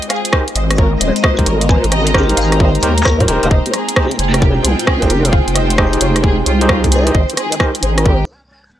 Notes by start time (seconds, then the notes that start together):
Already playing: G#3 A#3 C4 D#4 F4 C5 G5
0.02 D#5, closed hi-hat
0.10 G#4 F5, cross-stick, open hi-hat
0.25 closed hi-hat
0.33 D#4 G4 A#4 C5, kick, cross-stick
0.48 open hi-hat
0.56 G#1 C5 D#5, open hi-hat
0.71 cross-stick, closed hi-hat
0.78 A#4 C#5 A#5, kick
1.01 D#1 C5 D#5, open hi-hat
1.16 closed hi-hat
1.24 C5 D#5, kick, cross-stick
1.39 C2 D#4 G4 A#4 C5, kick, closed hi-hat
1.46 G#1 A#4 C#5, open hi-hat
1.61 closed hi-hat
1.69 C5 G#5, kick
1.84 G#1, closed hi-hat
1.92 D#5 G5, cross-stick, open hi-hat
2.07 closed hi-hat
2.14 D#4 G4 A#4 C5, kick, cross-stick
2.29 open hi-hat
2.37 G#1 G#4 F5, open hi-hat
2.52 cross-stick, closed hi-hat
2.60 C5 D#5, kick
2.75 closed hi-hat
2.83 D#2 D#4 G4 A#4 C5 C#5, open hi-hat
2.98 closed hi-hat
3.05 A#4 C#5, kick, cross-stick
3.20 G#2 D#4 G4 A#4 C5, kick, closed hi-hat
3.28 D#1 D#4 G4 A#4 C5 C#5, open hi-hat
3.43 D#1 D#4 G4 A#4 C5, closed hi-hat
3.51 F1 G#3 F4 C5 D#5, kick
3.66 G5, closed hi-hat
3.74 G#4 C5, cross-stick, open hi-hat
3.89 C5, closed hi-hat
3.96 D#4 G4 G#4 C5, kick, cross-stick
4.11 open hi-hat
4.19 F1 G#4 C5, open hi-hat
4.34 cross-stick, closed hi-hat
4.42 G4 A#4, kick
4.64 C2 G#4 C5, open hi-hat
4.79 closed hi-hat
4.87 G#4 C5, kick, cross-stick
5.02 G#1 D#4 G4 G#4 C5, kick, closed hi-hat
5.10 F1 G4 A#4, open hi-hat
5.25 closed hi-hat
5.33 G#4 F5, kick
5.48 F1, closed hi-hat
5.56 C5 D#5, cross-stick, open hi-hat
5.70 closed hi-hat
5.78 D#4 G4 G#4 C5, kick, cross-stick
5.93 open hi-hat
6.01 F1 F4 C#5, open hi-hat
6.16 cross-stick, closed hi-hat
6.24 G#4 C5, kick
6.46 C2 F4 C#5, open hi-hat
6.61 D#4 G4 G#4 C5, closed hi-hat
6.69 F4 C#5, kick, cross-stick
6.84 kick, closed hi-hat
6.92 G#4 C5, open hi-hat
7.07 D#4 G4 G#4 C5, closed hi-hat
7.14 G#1 G#3 A#3 C5 D#5, kick
7.30 closed hi-hat
7.37 G#4 C5 D#5, cross-stick, open hi-hat
7.42 A#5
7.52 closed hi-hat
7.60 D#4 G4 A#4 C5, kick, cross-stick
7.75 open hi-hat
7.83 G#1 G#4 C5, open hi-hat
7.98 cross-stick, closed hi-hat
8.06 G4 A#4, kick